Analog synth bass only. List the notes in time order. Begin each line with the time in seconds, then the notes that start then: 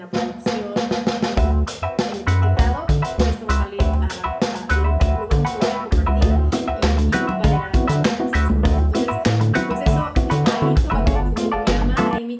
1.37 D2
1.82 F#2
2.27 F#2
2.59 D2
2.89 D3
3.18 D2
3.49 C#2
3.80 D2
4.25 D2
4.71 D2
5.01 D2
5.31 D3
5.92 D2
6.08 C#2
6.23 D2
6.69 D2
6.83 D2
7.44 D3
7.74 D3
7.90 D3
8.35 D2
8.51 C#2
8.65 D2
9.12 A2
9.26 A2
9.86 D3
10.16 D3
10.32 D3
10.62 D3
10.93 F#1
11.07 G1
11.53 G1
11.68 G1